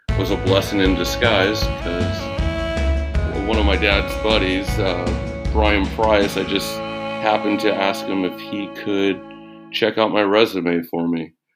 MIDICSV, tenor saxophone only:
0, 0, Header, 1, 2, 480
1, 0, Start_track
1, 0, Key_signature, 3, "major"
1, 0, Tempo, 384123
1, 109, Time_signature, 4, 2, 24, 8
1, 13424, End_track
2, 0, Start_track
2, 0, Title_t, "Tenor saxophone"
2, 0, Program_c, 0, 66
2, 109, Note_on_c, 0, 57, 99
2, 355, Note_on_c, 0, 59, 87
2, 374, Note_off_c, 0, 57, 0
2, 590, Note_off_c, 0, 59, 0
2, 596, Note_on_c, 0, 57, 89
2, 834, Note_on_c, 0, 59, 90
2, 853, Note_off_c, 0, 57, 0
2, 1067, Note_on_c, 0, 61, 99
2, 1086, Note_off_c, 0, 59, 0
2, 1301, Note_off_c, 0, 61, 0
2, 1309, Note_on_c, 0, 61, 98
2, 1543, Note_on_c, 0, 59, 94
2, 1562, Note_off_c, 0, 61, 0
2, 1772, Note_on_c, 0, 61, 97
2, 1790, Note_off_c, 0, 59, 0
2, 2006, Note_off_c, 0, 61, 0
2, 2013, Note_on_c, 0, 61, 112
2, 2261, Note_on_c, 0, 64, 108
2, 2279, Note_off_c, 0, 61, 0
2, 2749, Note_on_c, 0, 61, 102
2, 2767, Note_off_c, 0, 64, 0
2, 2973, Note_on_c, 0, 64, 118
2, 2991, Note_off_c, 0, 61, 0
2, 3692, Note_off_c, 0, 64, 0
2, 3925, Note_on_c, 0, 56, 92
2, 4162, Note_on_c, 0, 59, 83
2, 4181, Note_off_c, 0, 56, 0
2, 4411, Note_on_c, 0, 56, 87
2, 4430, Note_off_c, 0, 59, 0
2, 4636, Note_on_c, 0, 59, 92
2, 4655, Note_off_c, 0, 56, 0
2, 4877, Note_on_c, 0, 61, 100
2, 4895, Note_off_c, 0, 59, 0
2, 5116, Note_off_c, 0, 61, 0
2, 5123, Note_on_c, 0, 61, 103
2, 5798, Note_off_c, 0, 61, 0
2, 5841, Note_on_c, 0, 59, 92
2, 6293, Note_off_c, 0, 59, 0
2, 6330, Note_on_c, 0, 61, 77
2, 6778, Note_off_c, 0, 61, 0
2, 7779, Note_on_c, 0, 61, 94
2, 11696, Note_off_c, 0, 61, 0
2, 13424, End_track
0, 0, End_of_file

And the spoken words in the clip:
was a blessing in disguise because one of my dad's buddies, uh, Bryan Price, I just happened to ask him if he could check out my resume for me,